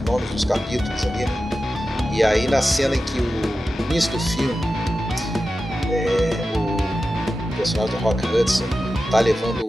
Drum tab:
CC |----------------|----------------|x---------------|----------------|
RD |x-x-x-x-x-x-x-x-|x-x-x-x-x-x-x---|x-x-x-x-x-x-x-x-|x-x-x-x-x-x-x-x-|
SD |-o--o-------o---|-o--o-------o--o|-o--o-------o---|----o-------o---|
BD |o--o--o-o-o-----|o--o--o-o-o---o-|o--o--o-o-o-----|o--o--o-o-o-----|

CC |----------------|
RD |x-x-x-x-x-x-x-x-|
SD |----o-------o---|
BD |o--o--o-o-o-----|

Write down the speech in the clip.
nomes dos capítulos ali, né? Hum. E aí na cena em que o, no início do filme é, o personagem do Rock Hudson tá levando